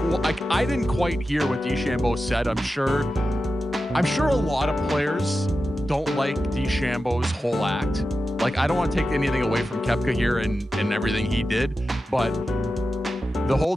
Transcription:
Already playing: tine electric piano G3 B3 F#4 A4
0.11 analog synth bass A1, closed hi-hat
0.24 snare, clap, closed hi-hat
0.40 tine electric piano G3 B3 F#4 A4, closed hi-hat
0.53 analog synth bass B1, open hi-hat
0.69 closed hi-hat
0.82 analog synth bass G1, kick, closed hi-hat
0.99 closed hi-hat
1.11 kick, closed hi-hat
1.28 closed hi-hat
1.41 analog synth bass G2, tine electric piano G3 B3 F#4 B4, snare, clap, closed hi-hat
1.70 analog synth bass G2, kick, closed hi-hat
1.86 analog synth bass F#1, closed hi-hat
1.99 analog synth bass G1, kick, closed hi-hat
2.28 kick, closed hi-hat
2.44 analog synth bass B1, closed hi-hat
2.57 snare, clap, closed hi-hat
2.74 closed hi-hat
2.86 analog synth bass A1, tine electric piano G3 B3 F#4 A4 B5, open hi-hat
3.02 closed hi-hat
3.15 analog synth bass A1, tine electric piano G3 B3 F#4 A4 G5, kick, closed hi-hat
3.32 closed hi-hat
3.44 tine electric piano F#5, kick, closed hi-hat
3.61 closed hi-hat
3.74 tine electric piano E5, snare, clap, closed hi-hat
3.90 analog synth bass B1
4.03 analog synth bass D2, tine electric piano G3 C4 D4 A4 D5, closed hi-hat
4.19 analog synth bass C2, kick, closed hi-hat
4.32 analog synth bass D2, kick, closed hi-hat
4.61 tine electric piano G3 C4 D4 A4, kick, closed hi-hat
4.77 analog synth bass E2, closed hi-hat
4.90 snare, clap, closed hi-hat
5.07 tine electric piano G3 C4 D4 A4, closed hi-hat
5.19 analog synth bass G2, open hi-hat
5.35 closed hi-hat
5.48 analog synth bass D2, kick, closed hi-hat
5.64 closed hi-hat
5.77 kick, closed hi-hat
5.94 closed hi-hat
6.06 analog synth bass D3, tine electric piano G3 C4 D4 A4, snare, clap, closed hi-hat
6.36 analog synth bass D2, kick, closed hi-hat
6.52 analog synth bass C2, closed hi-hat
6.65 analog synth bass D2, kick, closed hi-hat
6.81 closed hi-hat
6.94 closed hi-hat
7.11 analog synth bass E2, closed hi-hat
7.23 snare, clap, closed hi-hat
7.40 closed hi-hat
7.52 analog synth bass D2, tine electric piano G3 C4 D4 A4, open hi-hat
7.68 closed hi-hat
7.81 analog synth bass D2, tine electric piano G3 C4 D4 A4, kick, closed hi-hat
8.11 kick, closed hi-hat
8.27 closed hi-hat
8.40 snare, clap, closed hi-hat
8.56 analog synth bass E2, closed hi-hat
8.68 analog synth bass E1, tine electric piano G3 C4 D4 A4, open hi-hat
8.85 analog synth bass F#1, kick, closed hi-hat
8.97 analog synth bass G1, tine electric piano G3 B3 F#4 A4, kick, closed hi-hat
9.27 tine electric piano G3 B3 F#4 A4, kick, closed hi-hat
9.43 analog synth bass A1, closed hi-hat
9.56 snare, clap, closed hi-hat
9.72 tine electric piano G3 B3 F#4 A4, closed hi-hat
9.85 analog synth bass B1, open hi-hat
10.01 closed hi-hat
10.14 analog synth bass G1, kick, closed hi-hat
10.31 closed hi-hat
10.44 kick, closed hi-hat
10.60 closed hi-hat
10.72 analog synth bass G2, tine electric piano G3 B3 F#4 A4, snare, clap, closed hi-hat
11.02 analog synth bass G2, kick, closed hi-hat
11.19 analog synth bass F#1, closed hi-hat
11.31 analog synth bass G1, kick, closed hi-hat
11.60 kick, closed hi-hat
11.76 analog synth bass B1, closed hi-hat
11.89 snare, clap, closed hi-hat
12.06 closed hi-hat
12.18 analog synth bass A1, tine electric piano G3 B3 F#4 A4, open hi-hat
12.34 closed hi-hat
12.47 analog synth bass A1, tine electric piano G3 B3 F#4 B4, kick, closed hi-hat
12.64 closed hi-hat
12.77 kick, closed hi-hat
12.93 closed hi-hat
13.06 snare, clap, closed hi-hat
13.22 analog synth bass B1
13.35 analog synth bass D2, tine electric piano G3 C4 D4 A4, closed hi-hat
13.51 analog synth bass C2, kick, closed hi-hat

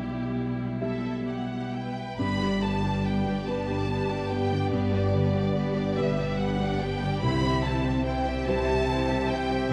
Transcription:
Already playing: felt piano B1 E5, cello section B2, harp B2 E5, viola section G3 E4, violin section G4
0.36 harp B3
0.81 felt piano G4 E5, violin section A4 E5, harp E5
1.27 harp G3, violin section G4 F#5
1.74 violin section B4 G5, harp E5
2.17 double bass section G1, harp G2, felt piano G2, cello section G2, french horn section B3 G4, viola section B3 G4, violin section D4 B4 B5
2.40 harp D3, viola section G3 D4, violin section G4 D5
2.61 harp G3, viola section B3 G4, violin section D4 B4 A5
2.82 viola section G3 D4, harp G4, violin section G4 D5
3.04 viola section B3 G4, violin section D4 B4 G5, harp B4
3.26 viola section G3 D4, harp G4, violin section G4 D5
3.46 double bass section G1, cello section G2, felt piano G3 G4 B4, viola section B3 G4, violin section A5, harp B5
3.50 violin section D4 B4
3.67 viola section G3 D4, harp G4, violin section G4
3.72 violin section D5
3.88 viola section B3 G4, violin section D4 B4, harp D5
4.09 viola section G3 D4, violin section G4 D5, harp B4
4.30 viola section B3 G4, violin section D4 B4 G5, harp G4
4.51 harp D3, viola section G3 D4, violin section G4 D5
4.71 double bass section G1, felt piano G2, harp G2, cello section G2, viola section B3 G4, violin section D4 B4 D5
4.92 viola section G3 D4, harp G3, violin section G4 D5
5.13 harp D3, viola section B3 G4, violin section D4 B4
5.33 viola section G3 D4, harp G4, violin section G4 D5
5.55 viola section B3 G4, violin section D4 B4, harp B4
5.75 viola section G3 D4, harp G4, violin section G4 D5
5.96 double bass section G1, cello section G2, felt piano G3 G4 B4, viola section B3 G4, violin section D4 B4 E5
6.18 viola section G3 D4, violin section G4 D5, harp G4
6.38 viola section B3 G4, violin section D4 B4 F#5
6.59 viola section G3 D4, violin section G4 D5, harp B4
6.80 viola section B3 G4, violin section D4 B4 G5, harp G4
7.00 harp D3, viola section G3 D4, violin section G4 D5
7.22 felt piano C2, double bass section C2, harp C3, cello section C3, viola section E3 E4, french horn section C4 G4, violin section E4 C5 B5
7.43 viola section G3 C4, harp C4, violin section G4 E5
7.63 viola section E3 E4, harp G3, violin section E4 C5 A5
7.85 viola section G3 C4, harp G4, violin section G4 E5
8.05 viola section E3 E4, violin section E4 C5 G5, harp C5
8.25 viola section G3 C4, harp G4, violin section G4 E5
8.46 double bass section C2, cello section C3, viola section E3 E4, felt piano G3 G4 C5, violin section E4 C5 A5, harp E5
8.67 viola section G3 C4, violin section G4 E5, harp G4
8.87 viola section E3 E4, violin section E4 C5
9.08 viola section G3 C4, violin section G4 E5, harp C5
9.28 viola section E3 E4, violin section E4 C5 G5, harp G4
9.50 viola section G3 C4, harp C4, violin section G4 E5
9.69 double bass section C2, harp C3, violin section E5

